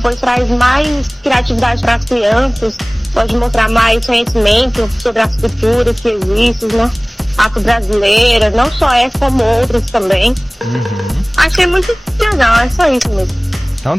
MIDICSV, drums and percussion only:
0, 0, Header, 1, 2, 480
1, 0, Start_track
1, 0, Tempo, 487805
1, 1321, Time_signature, 4, 2, 24, 8
1, 13634, End_track
2, 0, Start_track
2, 0, Title_t, "Drums"
2, 120, Note_on_c, 9, 42, 92
2, 218, Note_off_c, 9, 42, 0
2, 361, Note_on_c, 9, 36, 116
2, 459, Note_off_c, 9, 36, 0
2, 600, Note_on_c, 9, 42, 93
2, 699, Note_off_c, 9, 42, 0
2, 840, Note_on_c, 9, 39, 99
2, 841, Note_on_c, 9, 36, 120
2, 939, Note_off_c, 9, 36, 0
2, 939, Note_off_c, 9, 39, 0
2, 1080, Note_on_c, 9, 42, 99
2, 1179, Note_off_c, 9, 42, 0
2, 1321, Note_on_c, 9, 36, 125
2, 1419, Note_off_c, 9, 36, 0
2, 1561, Note_on_c, 9, 36, 58
2, 1561, Note_on_c, 9, 42, 91
2, 1659, Note_off_c, 9, 36, 0
2, 1659, Note_off_c, 9, 42, 0
2, 1801, Note_on_c, 9, 36, 118
2, 1899, Note_off_c, 9, 36, 0
2, 2040, Note_on_c, 9, 42, 97
2, 2138, Note_off_c, 9, 42, 0
2, 2281, Note_on_c, 9, 36, 122
2, 2379, Note_off_c, 9, 36, 0
2, 2521, Note_on_c, 9, 42, 95
2, 2619, Note_off_c, 9, 42, 0
2, 2760, Note_on_c, 9, 39, 97
2, 2761, Note_on_c, 9, 36, 121
2, 2859, Note_off_c, 9, 36, 0
2, 2859, Note_off_c, 9, 39, 0
2, 3000, Note_on_c, 9, 42, 92
2, 3098, Note_off_c, 9, 42, 0
2, 3241, Note_on_c, 9, 36, 120
2, 3241, Note_on_c, 9, 69, 58
2, 3339, Note_off_c, 9, 36, 0
2, 3339, Note_off_c, 9, 69, 0
2, 3378, Note_on_c, 9, 69, 39
2, 3477, Note_off_c, 9, 69, 0
2, 3481, Note_on_c, 9, 42, 91
2, 3579, Note_off_c, 9, 42, 0
2, 3619, Note_on_c, 9, 69, 28
2, 3717, Note_off_c, 9, 69, 0
2, 3721, Note_on_c, 9, 36, 122
2, 3722, Note_on_c, 9, 69, 57
2, 3819, Note_off_c, 9, 36, 0
2, 3820, Note_off_c, 9, 69, 0
2, 3859, Note_on_c, 9, 69, 39
2, 3957, Note_off_c, 9, 69, 0
2, 3961, Note_on_c, 9, 42, 92
2, 4060, Note_off_c, 9, 42, 0
2, 4201, Note_on_c, 9, 36, 115
2, 4202, Note_on_c, 9, 69, 59
2, 4299, Note_off_c, 9, 36, 0
2, 4300, Note_off_c, 9, 69, 0
2, 4339, Note_on_c, 9, 69, 42
2, 4438, Note_off_c, 9, 69, 0
2, 4441, Note_on_c, 9, 42, 82
2, 4539, Note_off_c, 9, 42, 0
2, 4681, Note_on_c, 9, 36, 116
2, 4681, Note_on_c, 9, 39, 100
2, 4681, Note_on_c, 9, 69, 57
2, 4779, Note_off_c, 9, 36, 0
2, 4780, Note_off_c, 9, 39, 0
2, 4780, Note_off_c, 9, 69, 0
2, 4818, Note_on_c, 9, 69, 41
2, 4917, Note_off_c, 9, 69, 0
2, 4921, Note_on_c, 9, 42, 88
2, 5020, Note_off_c, 9, 42, 0
2, 5161, Note_on_c, 9, 36, 116
2, 5161, Note_on_c, 9, 69, 62
2, 5259, Note_off_c, 9, 36, 0
2, 5259, Note_off_c, 9, 69, 0
2, 5299, Note_on_c, 9, 69, 40
2, 5397, Note_off_c, 9, 69, 0
2, 5401, Note_on_c, 9, 36, 54
2, 5401, Note_on_c, 9, 42, 88
2, 5499, Note_off_c, 9, 36, 0
2, 5500, Note_off_c, 9, 42, 0
2, 5539, Note_on_c, 9, 69, 27
2, 5637, Note_off_c, 9, 69, 0
2, 5641, Note_on_c, 9, 36, 107
2, 5641, Note_on_c, 9, 69, 61
2, 5739, Note_off_c, 9, 36, 0
2, 5740, Note_off_c, 9, 69, 0
2, 5779, Note_on_c, 9, 69, 41
2, 5877, Note_off_c, 9, 69, 0
2, 5881, Note_on_c, 9, 42, 84
2, 5979, Note_off_c, 9, 42, 0
2, 6121, Note_on_c, 9, 36, 112
2, 6121, Note_on_c, 9, 69, 61
2, 6219, Note_off_c, 9, 36, 0
2, 6219, Note_off_c, 9, 69, 0
2, 6259, Note_on_c, 9, 69, 41
2, 6357, Note_off_c, 9, 69, 0
2, 6360, Note_on_c, 9, 42, 86
2, 6459, Note_off_c, 9, 42, 0
2, 6499, Note_on_c, 9, 69, 28
2, 6597, Note_off_c, 9, 69, 0
2, 6600, Note_on_c, 9, 36, 110
2, 6601, Note_on_c, 9, 39, 92
2, 6601, Note_on_c, 9, 69, 58
2, 6699, Note_off_c, 9, 36, 0
2, 6700, Note_off_c, 9, 39, 0
2, 6700, Note_off_c, 9, 69, 0
2, 6739, Note_on_c, 9, 69, 43
2, 6837, Note_off_c, 9, 69, 0
2, 6841, Note_on_c, 9, 42, 88
2, 6939, Note_off_c, 9, 42, 0
2, 7080, Note_on_c, 9, 36, 116
2, 7081, Note_on_c, 9, 69, 66
2, 7179, Note_off_c, 9, 36, 0
2, 7179, Note_off_c, 9, 69, 0
2, 7219, Note_on_c, 9, 69, 44
2, 7317, Note_off_c, 9, 69, 0
2, 7321, Note_on_c, 9, 42, 85
2, 7419, Note_off_c, 9, 42, 0
2, 7458, Note_on_c, 9, 69, 29
2, 7557, Note_off_c, 9, 69, 0
2, 7560, Note_on_c, 9, 36, 109
2, 7561, Note_on_c, 9, 69, 65
2, 7659, Note_off_c, 9, 36, 0
2, 7659, Note_off_c, 9, 69, 0
2, 7699, Note_on_c, 9, 69, 40
2, 7797, Note_off_c, 9, 69, 0
2, 7801, Note_on_c, 9, 42, 85
2, 7899, Note_off_c, 9, 42, 0
2, 8040, Note_on_c, 9, 69, 62
2, 8041, Note_on_c, 9, 36, 109
2, 8138, Note_off_c, 9, 69, 0
2, 8139, Note_off_c, 9, 36, 0
2, 8178, Note_on_c, 9, 69, 43
2, 8276, Note_off_c, 9, 69, 0
2, 8280, Note_on_c, 9, 42, 79
2, 8378, Note_off_c, 9, 42, 0
2, 8520, Note_on_c, 9, 39, 98
2, 8520, Note_on_c, 9, 69, 64
2, 8521, Note_on_c, 9, 36, 110
2, 8618, Note_off_c, 9, 39, 0
2, 8618, Note_off_c, 9, 69, 0
2, 8619, Note_off_c, 9, 36, 0
2, 8658, Note_on_c, 9, 69, 43
2, 8757, Note_off_c, 9, 69, 0
2, 8761, Note_on_c, 9, 42, 89
2, 8859, Note_off_c, 9, 42, 0
2, 9001, Note_on_c, 9, 36, 114
2, 9001, Note_on_c, 9, 69, 64
2, 9099, Note_off_c, 9, 36, 0
2, 9099, Note_off_c, 9, 69, 0
2, 9138, Note_on_c, 9, 69, 44
2, 9237, Note_off_c, 9, 69, 0
2, 9240, Note_on_c, 9, 42, 91
2, 9241, Note_on_c, 9, 36, 53
2, 9339, Note_off_c, 9, 36, 0
2, 9339, Note_off_c, 9, 42, 0
2, 9378, Note_on_c, 9, 69, 29
2, 9477, Note_off_c, 9, 69, 0
2, 9481, Note_on_c, 9, 36, 113
2, 9481, Note_on_c, 9, 69, 66
2, 9579, Note_off_c, 9, 36, 0
2, 9579, Note_off_c, 9, 69, 0
2, 9618, Note_on_c, 9, 69, 41
2, 9717, Note_off_c, 9, 69, 0
2, 9721, Note_on_c, 9, 42, 90
2, 9819, Note_off_c, 9, 42, 0
2, 9858, Note_on_c, 9, 69, 31
2, 9957, Note_off_c, 9, 69, 0
2, 9960, Note_on_c, 9, 69, 63
2, 9961, Note_on_c, 9, 36, 116
2, 10059, Note_off_c, 9, 36, 0
2, 10059, Note_off_c, 9, 69, 0
2, 10098, Note_on_c, 9, 69, 44
2, 10197, Note_off_c, 9, 69, 0
2, 10200, Note_on_c, 9, 42, 89
2, 10299, Note_off_c, 9, 42, 0
2, 10338, Note_on_c, 9, 69, 30
2, 10436, Note_off_c, 9, 69, 0
2, 10440, Note_on_c, 9, 37, 62
2, 10538, Note_off_c, 9, 37, 0
2, 10578, Note_on_c, 9, 37, 62
2, 10676, Note_off_c, 9, 37, 0
2, 10680, Note_on_c, 9, 37, 86
2, 10779, Note_off_c, 9, 37, 0
2, 10818, Note_on_c, 9, 37, 79
2, 10916, Note_off_c, 9, 37, 0
2, 10921, Note_on_c, 9, 36, 123
2, 10921, Note_on_c, 9, 69, 69
2, 11019, Note_off_c, 9, 36, 0
2, 11019, Note_off_c, 9, 69, 0
2, 11058, Note_on_c, 9, 69, 45
2, 11157, Note_off_c, 9, 69, 0
2, 11161, Note_on_c, 9, 42, 88
2, 11259, Note_off_c, 9, 42, 0
2, 11298, Note_on_c, 9, 69, 30
2, 11397, Note_off_c, 9, 69, 0
2, 11401, Note_on_c, 9, 36, 117
2, 11401, Note_on_c, 9, 39, 93
2, 11401, Note_on_c, 9, 69, 65
2, 11499, Note_off_c, 9, 39, 0
2, 11499, Note_off_c, 9, 69, 0
2, 11500, Note_off_c, 9, 36, 0
2, 11538, Note_on_c, 9, 69, 45
2, 11637, Note_off_c, 9, 69, 0
2, 11641, Note_on_c, 9, 39, 67
2, 11641, Note_on_c, 9, 42, 90
2, 11739, Note_off_c, 9, 39, 0
2, 11739, Note_off_c, 9, 42, 0
2, 11881, Note_on_c, 9, 36, 123
2, 11881, Note_on_c, 9, 69, 67
2, 11979, Note_off_c, 9, 36, 0
2, 11979, Note_off_c, 9, 69, 0
2, 12019, Note_on_c, 9, 69, 45
2, 12118, Note_off_c, 9, 69, 0
2, 12122, Note_on_c, 9, 42, 88
2, 12220, Note_off_c, 9, 42, 0
2, 12361, Note_on_c, 9, 36, 118
2, 12361, Note_on_c, 9, 39, 99
2, 12361, Note_on_c, 9, 69, 63
2, 12460, Note_off_c, 9, 36, 0
2, 12460, Note_off_c, 9, 39, 0
2, 12460, Note_off_c, 9, 69, 0
2, 12499, Note_on_c, 9, 69, 44
2, 12598, Note_off_c, 9, 69, 0
2, 12601, Note_on_c, 9, 42, 96
2, 12700, Note_off_c, 9, 42, 0
2, 12739, Note_on_c, 9, 69, 30
2, 12838, Note_off_c, 9, 69, 0
2, 12841, Note_on_c, 9, 36, 126
2, 12842, Note_on_c, 9, 69, 66
2, 12940, Note_off_c, 9, 36, 0
2, 12940, Note_off_c, 9, 69, 0
2, 12979, Note_on_c, 9, 69, 43
2, 13078, Note_off_c, 9, 69, 0
2, 13081, Note_on_c, 9, 36, 63
2, 13081, Note_on_c, 9, 42, 91
2, 13180, Note_off_c, 9, 36, 0
2, 13180, Note_off_c, 9, 42, 0
2, 13219, Note_on_c, 9, 69, 29
2, 13318, Note_off_c, 9, 69, 0
2, 13321, Note_on_c, 9, 36, 127
2, 13321, Note_on_c, 9, 39, 95
2, 13321, Note_on_c, 9, 69, 63
2, 13419, Note_off_c, 9, 39, 0
2, 13419, Note_off_c, 9, 69, 0
2, 13420, Note_off_c, 9, 36, 0
2, 13459, Note_on_c, 9, 69, 41
2, 13557, Note_off_c, 9, 69, 0
2, 13561, Note_on_c, 9, 42, 97
2, 13634, Note_off_c, 9, 42, 0
2, 13634, End_track
0, 0, End_of_file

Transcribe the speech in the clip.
pois traz mais criatividade para as crianças, pode mostrar mais conhecimento sobre as culturas que existem, né? Afro-brasileiras, não só essa, como outras também. Uhum. Achei muito legal, é só isso mesmo. Então